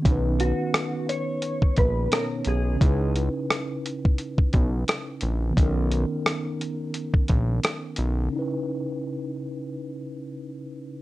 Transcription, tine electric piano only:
X:1
M:4/4
L:1/8
Q:"Swing 16ths" 1/4=87
K:B
V:1 name="Tine electric piano"
[D,B,CDB]6 [B,,B,CDc]2 | [C,CDEB]8 | [D,B,CDA]8 | [C,CDEB]8 |]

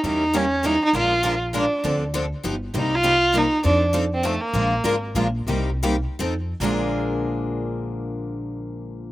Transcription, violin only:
X:1
M:3/4
L:1/8
Q:"Swing" 1/4=200
K:Bbmix
V:1 name="Violin"
E2 ^C2 E E | F3 z D2 | z6 | E F3 E2 |
D2 z C =A, B,- | B,3 z3 | z6 | z6 |
z6 |]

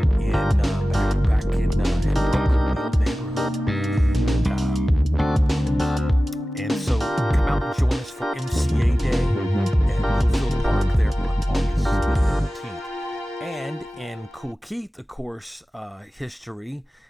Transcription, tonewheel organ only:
X:1
M:4/4
L:1/16
Q:"Swing 16ths" 1/4=99
K:Gm
V:1 name="Tonewheel organ"
z2 [DFGB] z3 [DFGB] z6 z [DEGB]2- | [DEGB]2 [DEGB]2 z2 [DEGB]2 z8 | z2 [CD^FA] z3 [CDFA] z6 z [D=FGB]2- | [DFGB]2 [DFGB]2 z2 [DFGB]2 z8 |
z2 [DFGB] z3 [DFGB] z6 z [DFGB]2 | [DFGB]2 z12 z2 |]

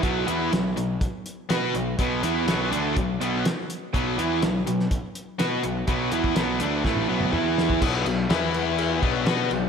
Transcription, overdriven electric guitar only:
X:1
M:4/4
L:1/8
Q:1/4=123
K:Bm
V:1 name="Overdriven electric guitar" clef=bass
[B,,F,B,] [E,B,E] [B,,F,] [B,,F,] z2 [B,FB] [B,,F,] | [B,,F,B,] [E,B,E] [B,,F,B,] [D,A,D] [B,,F,] [B,,F,B,] z2 | [B,,F,B,] [E,B,E] [B,,F,] [B,,F,] z2 [B,FB] [B,,F,] | [B,,F,B,] [E,B,E] [B,,F,B,] [D,A,D] [A,,E,A,] [B,,F,B,] [E,B,E]2 |
z8 |]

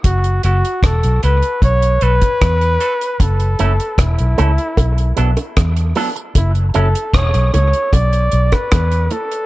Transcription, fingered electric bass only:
X:1
M:4/4
L:1/16
Q:1/4=76
K:F#m
V:1 name="Fingered electric bass" clef=bass
F,,,2 F,,, z E,,, B,,, C,, z B,,,2 B,,, z E,,2 z2 | F,,,2 F,,, z E,,, B,,, C,, z B,,,2 B,,, z E,,2 z2 | F,,,2 F,,, z E,,, B,,, C,, z B,,,2 B,,, z E,,2 z2 |]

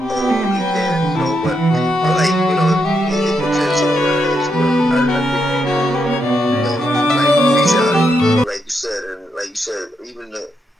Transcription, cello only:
X:1
M:3/4
L:1/16
Q:1/4=106
K:Em
V:1 name="Cello" clef=bass
z B, A, G, F,2 E, D, C,2 D, E, | B,,2 ^D, E, F,2 E, F, G,4 | D,8 E,2 ^C,2- | ^C,8 B,,2 A,,2 |
[K:Bm] B,,2 C,2 D,2 F,2 E,2 A,,2 |]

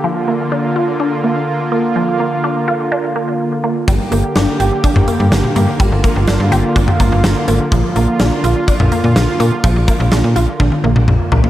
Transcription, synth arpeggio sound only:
X:1
M:4/4
L:1/8
Q:1/4=125
K:Bbmix
V:1 name="Synth arpeggio sound"
F, B, D F D B, z B, | F, B, D F D B, z B, | G, B, D G D B, z B, | G, B, D G D B, z B, |
F, B, D F D B, z B, | F, B, D F D B, z B, |]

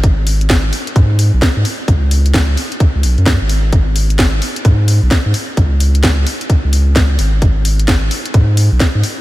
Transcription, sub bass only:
X:1
M:4/4
L:1/16
Q:"Swing 16ths" 1/4=130
K:C#dor
V:1 name="Sub bass" clef=bass
G,,,6 z2 G,,3 B,,, z G,, z2 | C,,6 z3 C,, B,,, F,,2 G,,,3 | G,,,6 z2 G,,3 B,,, z G,, z2 | C,,6 z3 C,,4- C,, G,,,2 |
G,,,6 z2 G,,3 B,,, z G,, z2 |]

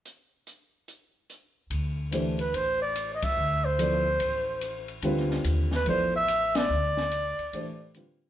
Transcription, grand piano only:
X:1
M:4/4
L:1/8
Q:"Swing" 1/4=144
K:Ddor
V:1 name="Grand piano"
z8 | z2 [E,A,DGc] z4 z | z2 [F,B,EAd] z4 z | [D,G,CFB]3 z [F,B,EAd] z3 |
z4 [E,A,DGc]2 [D,G,CFB]2 |]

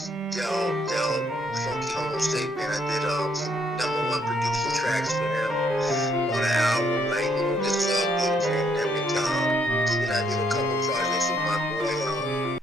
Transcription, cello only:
X:1
M:3/4
L:1/16
Q:1/4=72
K:Cm
V:1 name="Cello" clef=bass
G,2 F, E, D, C, D, B,, C, D, E, C, | D,4 E,2 D, C, B,,2 D, C, | E,2 D,2 C,2 B,,2 C,2 D,2 | G,2 F,2 E,2 D,2 C,2 B,,2 |
A,,2 C,2 F,2 E,2 D,2 C,2 |]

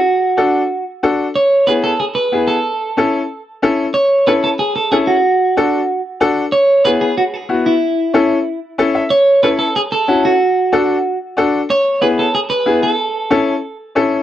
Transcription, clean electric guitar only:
X:1
M:4/4
L:1/8
Q:1/4=186
K:A
V:1 name="Clean electric guitar"
F4- F z3 | c2 B A G B2 A- | A4- A z3 | c2 B A G A G F- |
F4- F z3 | c2 B G F G2 E- | E4- E z3 | c2 B A G A2 F- |
F4- F z3 | c2 B A G B2 A- | A4- A z3 |]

